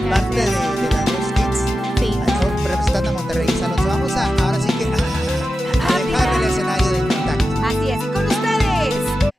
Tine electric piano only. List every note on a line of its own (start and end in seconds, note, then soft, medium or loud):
0.00 0.18 D3 medium
0.00 0.16 G3 medium
0.00 0.16 A3 medium
0.00 0.16 B3 medium
0.00 0.17 E4 medium
0.15 0.76 C3 medium
0.15 0.76 G3 medium
0.15 0.76 A3 medium
0.15 0.76 B3 medium
0.15 0.76 E4 medium
0.90 1.26 C3 medium
0.90 1.26 G3 medium
0.90 1.26 A3 medium
0.90 1.26 B3 medium
0.90 1.27 E4 medium
1.35 1.83 G3 medium
1.35 1.83 A3 medium
1.35 1.83 B3 medium
1.35 1.83 C4 medium
1.35 1.83 E4 medium
1.96 2.27 C3 loud
1.96 2.27 G3 medium
1.96 2.27 A3 medium
1.96 2.27 B3 medium
1.96 2.27 F#5 loud
2.27 2.75 C#3 medium
2.27 2.75 F3 medium
2.27 2.75 G#3 medium
2.27 2.76 C4 medium
2.27 2.76 F4 loud
2.87 3.23 B2 medium
2.87 3.22 C3 medium
2.87 3.23 E3 medium
2.87 3.23 G3 medium
2.87 3.23 E4 medium
3.32 3.67 C3 medium
3.32 3.67 E3 medium
3.32 3.68 G3 medium
3.32 3.68 B3 medium
3.32 3.68 E4 medium
3.77 4.24 C3 medium
3.77 4.24 E3 medium
3.77 4.25 G3 medium
3.77 4.25 B3 medium
3.77 3.84 D4 medium
3.85 4.28 E4 medium
4.38 4.98 C3 medium
4.38 4.98 E3 medium
4.38 4.99 G3 medium
4.38 4.99 B3 medium
4.38 4.98 E4 medium
4.98 5.59 D3 medium
4.98 5.59 F#3 medium
4.98 5.59 A3 medium
4.98 5.59 C4 medium
4.98 5.59 E4 medium
5.73 6.09 D3 medium
5.73 6.09 F#3 medium
5.73 6.09 B3 medium
5.73 6.09 C4 medium
5.73 6.09 D4 medium
6.18 6.66 D3 medium
6.18 6.66 F#3 medium
6.18 6.66 B3 medium
6.18 6.66 C4 medium
6.18 6.66 E4 medium
6.79 7.38 D3 medium
6.79 7.40 E3 medium
6.79 7.39 B3 medium
6.79 7.40 C4 medium
6.79 6.86 F4 medium
6.87 7.43 F#5 medium
7.39 8.00 D3 medium
7.39 8.00 G3 medium
7.39 8.00 A3 medium
7.39 8.00 B3 medium
7.39 8.00 E4 loud
8.15 8.50 D3 medium
8.15 8.50 G3 medium
8.15 8.51 A3 medium
8.15 8.51 B3 medium
8.15 8.51 E4 medium
8.60 9.07 D3 medium
8.60 9.07 G3 medium
8.60 9.07 A3 medium
8.60 9.08 B3 medium
8.60 8.67 D#4 medium
8.68 9.11 E4 medium
9.21 9.31 D3 medium
9.21 9.31 G3 medium
9.21 9.31 A3 medium
9.21 9.31 B3 medium
9.21 9.31 E4 medium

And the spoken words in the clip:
parte de, de la Voz Kids. Sí. a- a- Representando a Monterrey y Alonso. Vamos a, ahora sí que, a Ah, dejarle Pilar. el escenario de En Contacto. Así es, y con ustedes,